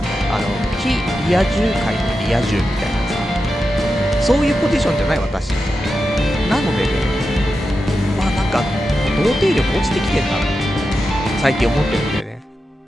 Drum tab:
CC |x---------------|----------------|----------------|------------x---|
HH |----o---o---o---|o---o---o---o---|o---o---o---o---|o---o---o-------|
SD |----o-------o---|----o-------o---|----o-------o---|----o-----------|
BD |--o----oo-o-----|o-o----oo-o---o-|--o----oo-o-----|o-o----oo-o-o---|

CC |x---------------|----------------|----------------|------x---------|
HH |----o---o---o---|o---o---o---o---|o---o---o---o---|o---o-----------|
SD |----o-------o---|----o-------o---|----o-------o---|----o-------o-o-|
BD |o-o-----o-o-----|o-o---o---o-----|o-o-----o-o-----|o-o---o---o-----|

CC |x---------------|
HH |----o---o---o---|
SD |----o-------o---|
BD |o-o-----o-o-----|